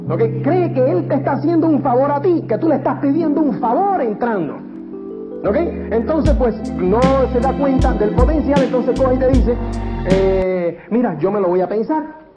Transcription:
Already playing: F3 B3 C#4 D#4 G#4
0.06 C3 G3 A#3
0.11 D4 E4 A4
3.14 G3 B3
3.18 D4 E4
3.23 G4
4.73 E4
4.93 G4
5.10 A4
5.31 B4
5.46 D#2 F#3 A#3 C#4 F4
5.51 G#4
6.24 D2 F3 A3 C5 E5 G5, kick, closed hi-hat
6.63 C4, shaker
6.86 C2
7.02 finger snap, snare, closed hi-hat
7.40 F3 G3 C4 E4 F4, shaker
7.72 D#4
7.79 E4, kick, closed hi-hat
8.02 muted upright bass stroke
8.18 D2, kick, shaker
8.39 D4
8.56 finger snap, snare, closed hi-hat
8.94 G#1 C4, closed hi-hat, shaker
9.33 G1 A3 A#3 F4 G4 F5 A#5, kick, closed hi-hat
9.73 shaker
9.94 F1
10.10 finger snap, snare, closed hi-hat

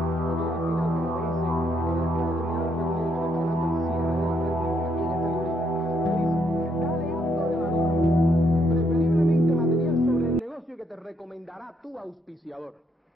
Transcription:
Already playing: E2 B2 E3 B3 D4 E4 G4
6.05 G3
8.03 E2 B2 E3 G4
9.60 B3

